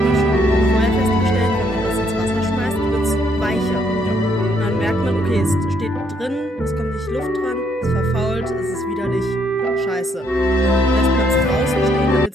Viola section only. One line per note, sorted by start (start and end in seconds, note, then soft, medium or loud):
0.01 0.31 B3 medium
0.32 2.13 A3 medium
2.15 2.76 A3 soft
2.78 3.36 D4 soft
3.42 3.87 B3 soft
3.91 4.39 A3 soft
4.39 4.47 F#4 soft
4.71 5.18 E4 soft
5.20 5.36 D4 soft
5.98 6.44 B3 soft
7.21 7.67 D4 soft
8.44 8.89 B3 soft
9.64 10.09 B3 medium
10.25 11.42 C4 medium
11.46 12.08 B3 medium
12.08 12.26 C4 medium